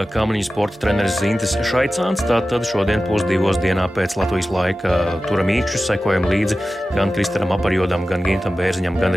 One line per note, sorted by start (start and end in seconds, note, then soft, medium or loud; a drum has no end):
0.00 0.81 D3 medium
0.00 0.15 A3 soft
0.00 0.15 D4 soft
0.00 0.15 F4 soft
0.00 0.15 D5 soft
0.00 0.15 F5 medium
0.00 bombo rim medium
0.15 0.83 A3 medium
0.15 0.83 D4 soft
0.15 0.83 F4 medium
0.15 0.48 A4 medium
0.15 0.49 D5 medium
0.15 0.50 F5 medium
0.15 bombo low medium
0.50 0.67 A4 medium
0.50 0.67 D5 medium
0.50 0.65 F5 medium
0.50 bombo rim medium
0.67 0.83 D5 soft
0.67 0.84 F5 medium
0.84 1.50 A#2 medium
0.84 1.17 A#4 medium
0.84 1.04 A#4 loud
0.84 1.17 D5 medium
0.84 1.04 D5 loud
0.84 1.18 F5 medium
0.84 bombo low medium
1.01 1.22 C5 medium
1.01 1.22 F5 loud
1.01 bombo rim soft
1.18 1.35 A#4 medium
1.18 1.53 A#4 medium
1.18 1.34 D5 medium
1.18 1.53 D5 medium
1.18 1.33 F5 medium
1.18 bombo rim medium
1.35 1.51 D5 soft
1.35 1.51 F5 medium
1.35 bombo rim soft
1.51 2.06 A#3 medium
1.51 2.06 D4 soft
1.51 2.06 F4 medium
1.51 1.85 A#4 medium
1.51 1.69 A#4 medium
1.51 1.86 D5 medium
1.51 1.68 D5 loud
1.51 1.86 F5 medium
1.51 bombo low medium
1.68 1.85 A4 medium
1.68 1.85 C5 medium
1.68 bombo rim soft
1.86 2.18 A4 medium
1.86 2.03 A#4 medium
1.86 2.17 C5 medium
1.86 2.02 D5 medium
1.86 2.01 F5 medium
2.02 2.19 D5 soft
2.02 2.19 F5 medium
2.02 bombo rim soft
2.18 2.73 A#3 medium
2.18 2.73 D4 medium
2.18 2.73 F4 medium
2.18 2.52 A#4 medium
2.18 2.36 A#4 medium
2.18 2.53 D5 medium
2.18 2.36 D5 medium
2.18 2.53 F5 medium
2.18 bombo rim medium
2.18 bombo low medium
2.37 2.52 A4 medium
2.37 2.52 C5 medium
2.53 2.70 A#4 medium
2.53 2.58 C5 medium
2.53 2.70 D5 medium
2.53 2.85 D5 medium
2.53 2.70 F5 medium
2.57 2.85 A#4 medium
2.71 2.86 D5 soft
2.71 2.86 F5 medium
2.86 3.52 F2 medium
2.86 3.84 F4 medium
2.86 3.19 A4 medium
2.86 3.20 C5 medium
2.86 3.84 C5 medium
2.86 3.20 F5 medium
2.86 bombo low medium
3.04 bombo rim soft
3.20 3.37 A4 medium
3.20 3.37 C5 medium
3.20 3.36 F5 medium
3.20 bombo rim medium
3.37 3.52 C5 soft
3.37 3.53 F5 medium
3.37 bombo rim soft
3.53 4.08 A3 medium
3.53 4.09 C4 soft
3.53 4.09 F4 medium
3.53 3.85 A4 medium
3.53 3.86 C5 medium
3.53 3.86 F5 medium
3.53 bombo low medium
3.72 bombo rim soft
3.86 4.04 A4 medium
3.86 4.04 C5 medium
3.86 4.03 F5 medium
4.04 4.21 C5 medium
4.04 4.21 F5 medium
4.04 bombo rim soft
4.21 4.75 A3 medium
4.21 4.76 C4 medium
4.21 4.76 F4 medium
4.21 4.53 A4 medium
4.21 4.54 C5 loud
4.21 4.55 F5 loud
4.21 bombo rim medium
4.21 bombo low medium
4.55 4.72 A4 medium
4.55 4.72 C5 medium
4.55 4.71 F5 medium
4.73 4.90 C5 soft
4.73 4.88 F5 medium
4.88 5.55 D3 medium
4.88 5.19 A4 medium
4.88 5.05 A4 medium
4.88 5.21 D5 medium
4.88 5.05 D5 loud
4.88 5.21 F5 medium
4.88 bombo low medium
5.06 5.12 C5 medium
5.06 5.12 F5 loud
5.06 bombo rim soft
5.21 5.38 A4 medium
5.21 5.54 A4 medium
5.21 5.38 D5 medium
5.21 5.54 D5 loud
5.21 5.36 F5 medium
5.21 bombo rim medium
5.38 5.54 D5 soft
5.38 5.55 F5 medium
5.38 bombo rim soft
5.55 6.10 A3 soft
5.55 6.11 D4 soft
5.55 6.11 F4 medium
5.55 5.86 A4 medium
5.55 5.74 A4 medium
5.55 5.87 D5 medium
5.55 5.75 D5 medium
5.55 5.89 F5 medium
5.55 bombo low medium
5.73 5.90 G4 medium
5.73 5.90 C5 medium
5.73 bombo rim soft
5.88 6.25 G4 medium
5.88 6.06 A4 medium
5.88 6.25 C5 medium
5.88 6.04 D5 medium
5.88 6.02 F5 medium
6.04 6.22 D5 soft
6.04 6.22 F5 medium
6.04 bombo rim soft
6.22 6.78 A3 medium
6.22 6.79 D4 medium
6.22 6.55 A4 medium
6.22 6.40 A4 medium
6.22 6.55 D5 medium
6.22 6.41 D5 loud
6.22 6.57 F5 medium
6.22 bombo rim medium
6.22 bombo low medium
6.26 6.79 F4 medium
6.41 6.59 G4 medium
6.41 6.60 C5 medium
6.56 6.73 A4 medium
6.56 6.93 A4 medium
6.56 6.74 D5 medium
6.56 6.96 D5 medium
6.56 6.73 F5 medium
6.74 6.90 D5 soft
6.74 6.91 F5 medium
6.90 7.57 F3 medium
6.90 7.92 F4 medium
6.90 7.23 A4 medium
6.90 7.24 C5 medium
6.90 7.24 F5 medium
6.90 bombo low medium
6.94 7.94 C5 medium
7.07 bombo rim soft
7.24 7.41 A4 medium
7.24 7.41 C5 medium
7.24 7.41 F5 medium
7.24 bombo rim medium
7.41 7.57 C5 soft
7.41 7.58 F5 medium
7.41 bombo rim soft
7.57 8.13 C4 medium
7.57 8.13 F4 soft
7.57 7.91 A4 medium
7.57 7.92 A4 medium
7.57 7.91 C5 medium
7.57 7.92 F5 medium
7.57 bombo rim soft
7.57 bombo low medium
7.92 8.09 A4 medium
7.92 8.08 C5 medium
7.92 8.24 C5 medium
7.92 8.07 F5 medium
7.92 bombo rim soft
8.09 8.26 C5 soft
8.09 8.25 F5 medium
8.25 8.80 C4 medium
8.25 8.81 F4 medium
8.25 8.59 A4 medium
8.25 8.81 A4 medium
8.25 8.60 C5 loud
8.25 8.60 F5 medium
8.25 bombo rim medium
8.25 bombo low medium
8.29 8.43 D5 medium
8.43 8.90 E5 medium
8.60 8.76 A4 medium
8.60 8.76 C5 medium
8.60 8.76 F5 medium
8.77 8.94 C5 soft
8.77 8.93 F5 medium
8.93 9.15 A#2 medium
8.93 9.15 A#4 medium
8.93 9.10 A#4 medium
8.93 9.15 D5 medium
8.93 9.10 D5 loud
8.93 9.15 F5 medium
8.93 bombo low medium
9.10 bombo rim soft